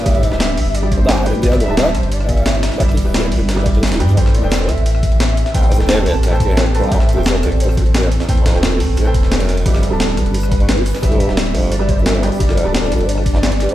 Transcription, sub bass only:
\new Staff \with { instrumentName = "Sub bass" } { \clef bass \time 4/4 \key a \minor \tempo 4 = 175 g,,8. d,,8. b,,16 g,,2 r16 | g,,8. d,,8. b,,16 g,,2 r16 | g,,8. d,,8. b,,16 g,,4. d,,16 g,8 | a,,8. e,,8. d,16 a,,2 r16 |
a,,8. e,,8. d,16 a,,2 r16 | a,,8. e,,8. d,16 a,,2 r16 | a,,8. e,,8. d,16 a,,16 a,,8 e,,4. | g,,8. d,,8. b,,16 g,,2 r16 |
g,,8. d,,8. b,,16 g,,2 r16 | g,,8. d,,8. b,,16 g,,2 r16 | }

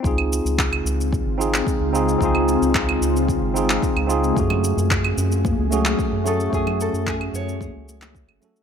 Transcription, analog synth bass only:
\new Staff \with { instrumentName = "Analog synth bass" } { \clef bass \time 4/4 \key des \major \tempo 4 = 111 des,8. des,8. des,8. aes,,8. r16 des,8. | des,8. des,8. des,8. aes,,8. r16 des,8. | ges,8. ges,8. ges,8. des,8. r16 ges,8. | ges,8. ges,8. ges,8. des,4 ges,,16 r8 | }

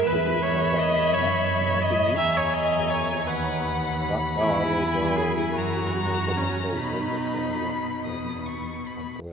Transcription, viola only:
\new Staff \with { instrumentName = "Viola" } { \time 6/8 \key b \major \tempo 4. = 52 b'8 cis''8 dis''8 cis''4 dis''8 | e''16 cis''16 dis''8 cis''8 b'4 r8 | e'4 gis'16 e'16 fis'4 cis'8 | dis'4. r4. | }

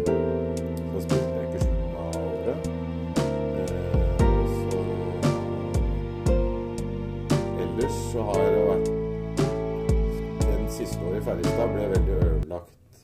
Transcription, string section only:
\new Staff \with { instrumentName = "String section" } { \time 4/4 \key c \mixolydian \tempo 4 = 58 << { bes'1~ | bes'1 | e'1 | } \\ { <e c' d'>1 | <g f'>1 | cis'1 | } >> }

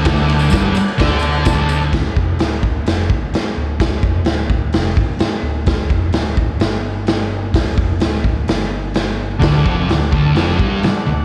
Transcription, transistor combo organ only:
\new Staff \with { instrumentName = "Transistor combo organ" } { \time 4/4 \key c \lydian \tempo 4 = 128 <a' d'' fis''>4 <a' d'' fis''>4 <a' d'' fis''>4 <a' d'' a''>4 | r1 | r1 | r1 |
r1 | <a' d'' fis''>4 <a' d'' fis''>8 <a' d'' a''>8 <a' d'' fis''>4 <a' d'' fis''>4 | }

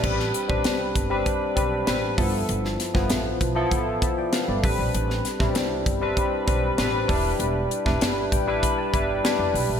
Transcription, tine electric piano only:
\new Staff \with { instrumentName = "Tine electric piano" } { \time 4/4 \key a \minor \tempo 4 = 98 << { r1 | r2 r8 <e'' a''>16 <d'' g''>16 <b' f''>16 <a' d''>8 r16 | r1 | r4. g''8 b''16 a''8 g''16 e''16 d''8. | } \\ { <g c' d' b'>8 r16 <g c' d' b'>8 r8 <g c' d' b'>8 r16 <g c' d' b'>16 r16 <g c' d' b'>8 <f b e' a'>8~ | <f b e' a'>8 r16 <f b e' b'>8 r8 <f b e' a'>8 r4 r16 <g c' d' b'>8~ | <g c' d' b'>8 r16 <g c' d' e'>8 r8 <g c' d' b'>8 r16 <g c' d' b'>16 r16 <g c' d' b'>8 <g d' e' a' b'>8~ | <g d' e' a' b'>8 r16 <g d' e' b'>8 r8 <g d' e' b'>8 r16 <g d' e' b'>16 r16 <g d' e' b'>8 r8 | } >> }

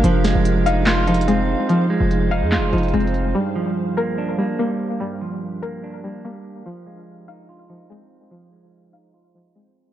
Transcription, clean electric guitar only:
\new Staff \with { instrumentName = "Clean electric guitar" } { \time 4/4 \key f \dorian \tempo 4 = 145 f8 aes4 ees'8 f'8 ees'8 c'4 | f8 aes4 ees'8 f'8 ees'8 c'4 | g,8 f4 bes8 d'8 bes8 g4 | g,8 f4 bes8 d'8 bes8 g4 |
f8 aes4 ees'8 f'8 ees'8 c'4 | f8 aes4 ees'8 f'8 ees'8 c'4 | }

